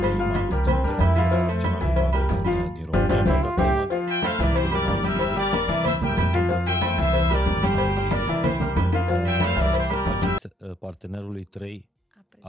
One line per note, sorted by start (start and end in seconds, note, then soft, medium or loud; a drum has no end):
0.00 0.46 G1 medium
0.00 0.14 F3 medium
0.00 0.14 F4 medium
0.00 0.14 F5 medium
0.00 cowbell loud
0.00 high conga soft
0.00 low agogo loud
0.19 0.46 F3 medium
0.19 0.46 F4 medium
0.19 0.46 F5 medium
0.19 high conga soft
0.34 cowbell medium
0.34 high conga medium
0.34 low timbale medium
0.34 low agogo medium
0.50 0.81 C2 medium
0.50 0.78 G3 medium
0.50 0.79 G4 medium
0.50 0.79 A#4 medium
0.50 cowbell medium
0.50 high conga soft
0.67 0.84 C4 medium
0.67 cowbell loud
0.67 high conga soft
0.67 low conga medium
0.67 low agogo loud
0.83 0.99 E2 medium
0.83 1.10 G3 medium
0.83 1.04 D4 medium
0.83 1.11 G4 medium
0.83 1.11 A#4 medium
0.83 high conga soft
0.99 1.75 F2 medium
0.99 1.50 E4 loud
0.99 cowbell medium
0.99 high conga medium
0.99 low timbale medium
0.99 low agogo loud
1.15 1.30 F3 medium
1.15 1.30 F4 medium
1.15 1.31 F5 medium
1.15 cowbell medium
1.15 high conga soft
1.15 low agogo medium
1.31 1.45 F3 medium
1.31 1.45 F4 medium
1.31 1.46 F5 medium
1.31 cowbell loud
1.31 high conga soft
1.48 1.75 A3 medium
1.48 1.75 A4 medium
1.48 1.75 C5 medium
1.48 high conga soft
1.48 low agogo medium
1.64 cowbell medium
1.64 high conga medium
1.64 low timbale medium
1.64 low agogo loud
1.81 2.26 C2 medium
1.81 2.07 E3 medium
1.81 2.07 E4 medium
1.81 2.08 E5 medium
1.81 cowbell medium
1.81 high conga soft
1.96 cowbell loud
1.96 high conga soft
1.96 low agogo medium
2.13 2.40 G3 medium
2.13 2.40 G4 medium
2.13 2.40 A#4 medium
2.13 high conga soft
2.13 low agogo loud
2.29 2.59 G1 medium
2.29 cowbell medium
2.29 high conga medium
2.29 low timbale medium
2.44 2.59 F3 medium
2.44 2.59 F4 medium
2.44 2.59 F5 medium
2.44 high conga medium
2.44 low agogo medium
2.93 3.06 G1 loud
2.93 3.04 D4 loud
2.93 3.04 F4 loud
2.93 3.04 G4 loud
2.93 cowbell loud
2.93 high conga loud
2.93 high timbale loud
3.09 3.22 G1 medium
3.09 3.21 D4 loud
3.09 3.21 F4 loud
3.09 3.21 G4 loud
3.09 cowbell loud
3.09 high conga loud
3.09 high timbale loud
3.25 3.38 C2 loud
3.25 3.37 C4 loud
3.25 3.37 E4 loud
3.25 3.44 E4 loud
3.25 3.37 G4 loud
3.25 cowbell loud
3.25 high conga loud
3.25 high timbale loud
3.42 3.60 F4 loud
3.57 3.70 C2 loud
3.57 3.69 C4 loud
3.57 3.69 E4 loud
3.57 3.83 G4 loud
3.57 3.69 G4 loud
3.57 cowbell medium
3.57 high conga loud
3.57 high timbale loud
3.90 4.17 F3 medium
3.90 4.18 F4 medium
3.90 4.18 F5 medium
3.90 cowbell loud
3.90 high conga soft
4.07 4.23 E5 medium
4.07 4.23 G5 loud
4.07 high conga soft
4.07 low agogo medium
4.23 4.37 A3 medium
4.23 4.37 A4 medium
4.23 4.40 C5 medium
4.23 4.37 C5 medium
4.23 4.40 F5 loud
4.23 cowbell medium
4.23 high conga loud
4.23 low timbale medium
4.23 low agogo loud
4.39 4.84 C2 medium
4.39 4.66 E3 loud
4.39 4.66 E4 medium
4.39 4.56 A#4 medium
4.39 4.56 D5 medium
4.39 4.67 E5 medium
4.39 cowbell medium
4.55 4.72 G4 medium
4.55 4.72 C5 medium
4.55 cowbell loud
4.55 high conga soft
4.55 low agogo medium
4.72 4.98 G3 medium
4.72 4.98 G4 medium
4.72 4.99 A#4 medium
4.72 5.03 A#4 medium
4.72 5.02 D5 medium
4.72 high conga soft
4.72 low agogo loud
4.87 5.63 G1 medium
4.87 cowbell medium
4.87 high conga medium
4.87 low timbale medium
5.04 5.30 G3 loud
5.04 5.30 G4 medium
5.04 5.37 A#4 medium
5.04 5.37 E5 loud
5.04 5.31 G5 medium
5.04 high conga medium
5.04 low agogo medium
5.19 cowbell loud
5.19 high conga soft
5.19 low agogo loud
5.36 5.50 G3 medium
5.36 5.50 G4 medium
5.36 5.82 A#4 medium
5.36 5.82 D5 loud
5.36 5.50 G5 medium
5.36 high conga soft
5.52 5.66 A#3 medium
5.52 5.66 A#4 medium
5.52 5.66 D5 medium
5.52 cowbell medium
5.52 high conga loud
5.52 low timbale medium
5.52 low agogo medium
5.68 6.13 C2 medium
5.68 5.95 E3 loud
5.68 5.96 E4 loud
5.68 5.96 E5 medium
5.68 cowbell medium
5.68 high conga soft
5.84 5.94 C5 medium
5.84 5.94 E5 medium
5.84 cowbell loud
5.84 high conga soft
5.84 low conga medium
5.84 low agogo loud
6.02 6.29 G3 medium
6.02 6.29 G4 medium
6.02 6.29 A#4 medium
6.02 6.33 E5 medium
6.02 6.33 G5 medium
6.02 high conga soft
6.02 low conga medium
6.17 6.93 F2 medium
6.17 cowbell medium
6.17 high conga medium
6.17 low timbale medium
6.17 low agogo loud
6.33 6.47 F3 medium
6.33 6.47 F4 medium
6.33 6.47 F5 medium
6.33 cowbell medium
6.33 high conga soft
6.33 low agogo medium
6.49 6.76 F3 medium
6.49 6.76 F4 medium
6.49 6.77 F5 medium
6.49 cowbell loud
6.49 high conga soft
6.66 6.97 E5 medium
6.66 6.96 G5 loud
6.66 high conga soft
6.66 low agogo medium
6.81 6.95 A3 medium
6.81 6.95 A4 medium
6.81 6.95 C5 medium
6.81 cowbell medium
6.81 high conga loud
6.81 low timbale medium
6.81 low agogo loud
6.98 7.43 C2 loud
6.98 7.25 E3 loud
6.98 7.25 E4 medium
6.98 7.32 C5 medium
6.98 7.25 E5 medium
6.98 7.31 E5 loud
6.98 cowbell medium
7.13 cowbell loud
7.13 high conga soft
7.13 low agogo medium
7.30 7.57 G3 medium
7.30 7.57 G4 medium
7.30 7.57 A#4 medium
7.30 7.64 A#4 medium
7.30 7.64 D5 loud
7.30 high conga soft
7.30 low agogo loud
7.46 8.22 G1 medium
7.46 cowbell medium
7.46 high conga medium
7.46 low timbale medium
7.63 7.89 G3 medium
7.63 7.90 G4 loud
7.63 8.12 G4 medium
7.63 8.12 C5 loud
7.63 7.90 G5 medium
7.63 high conga loud
7.63 low agogo medium
7.78 cowbell loud
7.78 low agogo loud
7.96 8.09 G3 medium
7.96 8.09 G4 medium
7.96 8.09 G5 medium
7.96 high conga soft
8.11 8.25 A#3 medium
8.11 8.26 A#4 medium
8.11 8.43 A#4 medium
8.11 8.26 D5 medium
8.11 8.43 D5 medium
8.11 cowbell medium
8.11 high bongo loud
8.11 high conga loud
8.11 low timbale medium
8.11 low agogo medium
8.27 8.73 C2 medium
8.27 8.55 E3 medium
8.27 8.55 E4 loud
8.27 8.55 E5 loud
8.27 cowbell medium
8.27 high conga soft
8.44 8.75 G4 medium
8.44 8.75 C5 medium
8.44 cowbell loud
8.44 low bongo loud
8.44 high conga soft
8.44 low conga medium
8.44 low agogo loud
8.60 8.87 G3 medium
8.60 8.87 G4 medium
8.60 8.87 A#4 medium
8.60 low bongo medium
8.60 high conga soft
8.60 low conga medium
8.76 9.51 F2 loud
8.76 cowbell medium
8.76 low bongo loud
8.76 high conga medium
8.76 low timbale medium
8.76 low agogo loud
8.92 9.07 F3 medium
8.92 9.07 F4 medium
8.92 9.07 F5 medium
8.92 cowbell medium
8.92 low bongo medium
8.92 low agogo medium
9.08 9.35 F3 medium
9.08 9.36 F4 medium
9.08 9.36 F5 medium
9.08 cowbell loud
9.08 high conga soft
9.24 9.40 E5 medium
9.24 9.41 G5 loud
9.24 high conga soft
9.24 low agogo medium
9.40 9.54 A3 medium
9.40 9.54 A4 medium
9.40 9.55 C5 medium
9.40 9.58 C5 medium
9.40 9.58 F5 loud
9.40 cowbell medium
9.40 high conga loud
9.40 low timbale medium
9.40 low agogo loud
9.56 10.02 C2 medium
9.56 9.83 E3 medium
9.56 9.83 E4 medium
9.56 9.74 A#4 medium
9.56 9.74 D5 loud
9.56 9.83 E5 medium
9.56 cowbell medium
9.73 9.90 G4 medium
9.73 9.90 C5 medium
9.73 cowbell loud
9.73 high conga soft
9.73 low agogo medium
9.90 10.16 G3 medium
9.90 10.17 G4 medium
9.90 10.16 A#4 medium
9.90 10.23 A#4 medium
9.90 10.23 D5 medium
9.90 high conga soft
9.90 low agogo loud
10.05 10.38 G1 medium
10.05 cowbell medium
10.05 high conga medium
10.05 low timbale medium
10.22 10.38 G3 medium
10.22 10.38 G4 loud
10.22 10.38 C5 medium
10.22 10.38 E5 loud
10.22 10.38 G5 loud
10.22 high conga loud
10.22 low agogo medium